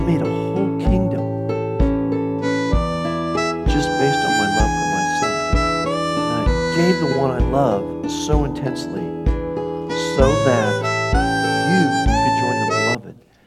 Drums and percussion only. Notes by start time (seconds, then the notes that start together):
0.87 kick
1.80 kick
2.73 kick
3.66 kick
4.60 kick
5.53 kick
6.46 kick
7.40 kick
8.33 kick
9.26 kick
10.20 kick
11.13 kick
12.06 kick